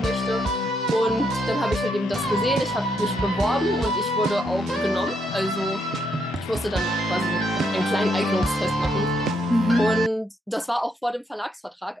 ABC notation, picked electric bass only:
X:1
M:4/4
L:1/16
Q:1/4=72
K:Am
V:1 name="Picked electric bass" clef=bass
C,,2 z3 C,,2 z3 A,,,3 C,, B,,,2 | E,,2 z3 E,,3 z8 | A,,,4 G,,4 D,,4 F,,4 |]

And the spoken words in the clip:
möchte. Und dann habe ich halt eben das gesehen, ich habe mich beworben und ich wurde auch genommen. Also ich musste dann quasi so einen kleinen Eignungstest machen. Mhm. Und das war auch vor dem Verlagsvertrag.